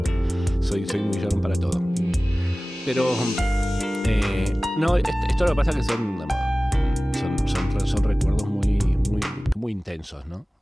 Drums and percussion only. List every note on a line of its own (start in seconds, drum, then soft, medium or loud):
0.06 kick loud
0.06 closed hi-hat medium
0.30 closed hi-hat soft
0.47 kick medium
0.47 closed hi-hat medium
0.72 closed hi-hat medium
0.89 cross-stick loud
0.89 closed hi-hat medium
1.13 closed hi-hat soft
1.31 closed hi-hat medium
1.55 closed hi-hat soft
1.72 closed hi-hat medium
1.97 closed hi-hat soft
2.14 kick medium
2.14 closed hi-hat medium
3.39 kick loud
3.39 closed hi-hat medium
3.39 crash loud
3.63 closed hi-hat medium
3.81 closed hi-hat medium
4.05 kick loud
4.05 closed hi-hat medium
4.22 clap loud
4.22 closed hi-hat medium
4.46 closed hi-hat medium
4.64 closed hi-hat medium
4.88 kick medium
4.88 closed hi-hat medium
5.06 closed hi-hat medium
5.29 kick medium
5.29 closed hi-hat soft
5.47 kick medium
5.47 closed hi-hat medium
5.72 closed hi-hat soft
5.89 clap loud
5.89 closed hi-hat medium
6.31 closed hi-hat medium
6.72 kick loud
6.72 closed hi-hat medium
6.96 closed hi-hat medium
7.14 closed hi-hat medium
7.38 closed hi-hat medium
7.56 clap loud
7.56 closed hi-hat medium
7.80 closed hi-hat soft
7.97 kick loud
7.97 closed hi-hat medium
8.21 kick medium
8.21 closed hi-hat medium
8.39 closed hi-hat medium
8.63 kick medium
8.63 closed hi-hat soft
8.80 kick loud
8.80 closed hi-hat medium
9.05 closed hi-hat soft
9.22 clap loud
9.22 closed hi-hat medium
9.46 kick medium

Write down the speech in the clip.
Soy, soy muy llorón para todo. Y- pero eh, no, esto, esto lo que pasa es que son, mm, son, son, son recuerdos muy, muy, muy intensos, ¿no?